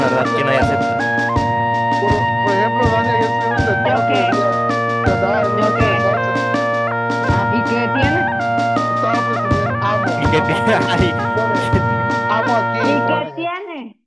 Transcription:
Already playing: A#2 A#3 A#4
0.06 snare
0.21 F5
0.25 D5, snare
0.58 G5
0.62 F5, concert bass drum, snare
0.81 snare
0.99 G#5, snare
1.18 snare
1.29 C6
1.36 A#5, concert bass drum, snare
1.73 snare
1.92 snare
2.10 concert bass drum, snare
2.47 snare
2.84 concert bass drum, snare
3.03 snare
3.21 snare
3.40 snare
3.51 G#5
3.57 G5, concert bass drum, snare
3.85 G5 A#5
3.95 F5, snare
4.14 snare
4.29 D#5 G5, snare
4.51 snare
4.69 D5, snare
4.88 snare
5.04 F5 G5, concert bass drum, snare
5.34 F5 G5
5.43 D#5, snare
5.62 snare
5.76 F5
5.80 D5, concert bass drum, snare
5.99 snare
6.14 C5 F5
6.35 snare
6.54 D5, snare
6.73 snare
6.87 F5
6.91 A#4
7.10 snare
7.24 C5
7.29 A#4, concert bass drum, snare
7.66 snare
7.96 G#5
8.02 G5, concert bass drum, snare
8.28 A#5
8.32 G5
8.40 F5, snare
8.58 snare
8.76 D#5, snare
8.95 snare
9.10 D5 F5, snare
9.32 F5, snare
9.40 D#5
9.45 D5
9.51 concert bass drum, snare
9.66 C5 F5
9.75 D5
9.88 snare
10.04 F5 G5, snare
10.25 A#4, concert bass drum, snare
10.44 snare
10.69 C5
10.75 A#4
10.81 snare
10.99 concert bass drum, snare
11.18 G#4, snare
11.25 A#4
11.36 snare
11.55 snare
11.73 concert bass drum, snare
12.10 snare
12.43 A#4 C5, snare
12.80 A#4 C5, snare

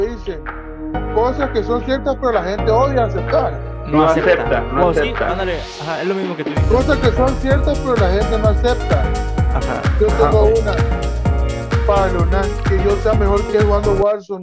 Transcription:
Already playing: D#1 D#3 C#4 D#4 F#4 A#4 D#5 F#5, sub drop
0.47 clap
0.94 G#1 G#2 B3 G#4 A#4 F#5
1.41 D#5, clap
2.35 clap
2.58 A#1 A#2 C#4 G#4 A#4 F5
2.87 F5
3.18 A#4
3.27 A#5 C#6, clap
4.22 A#4, clap
4.46 F#1 A#3 F#4 G#4 F5
4.69 noise sweep
4.82 G#4
4.93 G#4
5.16 clap
5.29 F#4
5.39 F#4
6.23 snare
6.46 snare
6.57 D#1 D#3 C#4 D#4 F#4 A#4 D#5, kick, closed hi-hat, crash, sub drop, shaker
6.70 closed hi-hat, shaker
6.80 open hi-hat, shaker
6.93 A#4, closed hi-hat, shaker
7.01 A#4, kick, clap, closed hi-hat, shaker
7.16 D#1 D#3 C#4 F#4 A#4 D#5, closed hi-hat, shaker
7.27 cross-stick, open hi-hat, shaker
7.41 F#5, shaker
7.50 D#1 D#3 C#4 F#4 A#4 D#5, kick, closed hi-hat, shaker
7.63 closed hi-hat, shaker
7.74 open hi-hat, shaker
7.87 closed hi-hat, shaker
7.97 A#4, kick, clap, closed hi-hat, shaker
8.11 shaker
8.21 G#1 G#2 B3 G#4 A#4 D#5 F#5, open hi-hat, shaker
8.34 D#5, closed hi-hat, shaker
8.44 G#4, kick, closed hi-hat, shaker
8.57 closed hi-hat, shaker
8.68 open hi-hat, shaker
8.80 F#5, closed hi-hat, shaker
8.91 D#5, kick, clap, closed hi-hat, shaker
9.04 G#1 G#2 B3 G#4 A#4 F#5, closed hi-hat, shaker
9.15 open hi-hat, shaker
9.28 shaker
9.38 G#1 G#2 B3 G#4 A#4 F#5, kick, closed hi-hat, shaker
9.51 closed hi-hat, shaker
9.61 C#5, open hi-hat, shaker
9.74 closed hi-hat, shaker
9.85 kick, clap, closed hi-hat, shaker
9.98 shaker
10.08 A#1 A#2 C#4 G#4 A#4 F5, open hi-hat, shaker
10.21 closed hi-hat, shaker
10.32 kick, closed hi-hat, shaker
10.41 F5, closed hi-hat, shaker
10.55 open hi-hat, shaker
10.68 A#4, closed hi-hat, shaker
10.79 A#5, kick, clap, closed hi-hat, shaker
10.89 A#1 A#2 C#4 G#4 A#4 F5 C#6, closed hi-hat, shaker
11.02 open hi-hat, shaker
11.16 shaker
11.25 A#1 A#2 C#4 G#4 A#4 F5, kick, closed hi-hat, shaker
11.38 closed hi-hat, shaker
11.49 open hi-hat, shaker
11.62 closed hi-hat, shaker
11.72 A#4, kick, clap, closed hi-hat, shaker
11.86 shaker
11.96 F#1 A#3 F#4 G#4 F5, open hi-hat, shaker
12.09 closed hi-hat, shaker
12.19 kick, closed hi-hat, shaker
12.25 C#5
12.32 G#4, closed hi-hat, shaker
12.43 G#4, open hi-hat, shaker
12.56 closed hi-hat, shaker
12.66 kick, clap, closed hi-hat, shaker
12.75 F#1 A#3 F#4 G#4 F5 G#5, closed hi-hat
12.80 shaker
12.89 F#4, cross-stick, open hi-hat, shaker
13.03 shaker
13.13 F#1 A#3 F#4 G#4 F5, kick, closed hi-hat, shaker
13.26 closed hi-hat, shaker
13.36 open hi-hat, shaker
13.49 G#4, closed hi-hat, shaker
13.60 G#4, kick, clap, closed hi-hat, shaker
13.73 shaker
13.83 D#1 D#3 C#4 F#4 A#4 D#5, open hi-hat, shaker
13.96 closed hi-hat, shaker

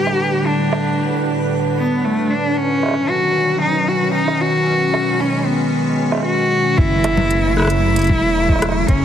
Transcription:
Already playing: A2 D3 G3 D4 G4 B4
0.07 high bongo
0.46 D4
0.73 high bongo
1.78 B3
2.04 A3
2.30 D4
2.57 B2 D#3 F#3 C#4
2.83 high bongo
2.86 high bongo
2.88 high bongo
2.91 high bongo
2.94 high bongo
3.09 F#4
3.62 D#4
3.88 F#4
4.14 D#4
4.28 high bongo
4.41 F#4
4.67 G#3
4.94 high bongo
5.20 C#4
5.46 B3
6.12 high bongo
6.15 high bongo
6.17 high bongo
6.20 high bongo
6.23 F#4, high bongo
6.78 F#1 C#3 F#3 A3 E4, kick
7.04 closed hi-hat, high bongo
7.17 low conga
7.31 closed hi-hat
7.57 E4, cross-stick
7.59 cross-stick
7.62 cross-stick
7.65 cross-stick
7.67 cross-stick, closed hi-hat
7.96 closed hi-hat
7.99 closed hi-hat
8.02 closed hi-hat
8.04 closed hi-hat
8.07 E1, kick, closed hi-hat, low conga
8.49 kick, high bongo
8.52 high bongo
8.56 high bongo
8.59 cross-stick, closed hi-hat, high bongo
8.62 high bongo
8.65 high bongo
8.69 high bongo
8.72 high bongo
8.88 F#1 C#4 F#4, kick, closed hi-hat

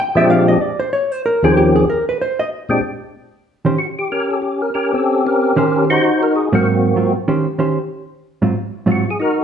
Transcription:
0.00 G5
0.15 A#2 F3 G#3 C4 D4 G4 E5
0.30 F5
0.48 D#5
0.62 D5
0.80 C5
0.93 C#5
1.12 C5
1.26 A#4
1.42 D#2 D#3 F3 C4 C#4 G4 G#4
1.57 G4
1.76 G#4
1.90 A#4
2.09 B4
2.21 C5
2.39 D#5
2.69 A#2 G#3 C4 D4 G4
3.65 D#3 C#4 G4 C5
3.78 F#4
3.99 G4
4.12 C#4 G4 A#4
4.31 A4
4.42 G4
4.62 A#4
4.74 C#4 G4 A#4
4.94 C4 C#4 A4
5.26 C#4 G4 A#4
5.56 D#3 C#4 G4 C5
5.90 D#4 F#4 C5
6.23 A#4
6.35 G#4
6.53 G#2 F#3 A#3 C4 F#4
6.96 G#2 F#3 C4 F4
7.28 D#3 C#4 G4 C5
7.58 D#3 C#4 G4 C5
8.42 G#2 F#3 C4 F4
8.86 G#2 F#3 C4 F4
8.92 F#4
9.11 G#4
9.20 D#4 F#4 A#4

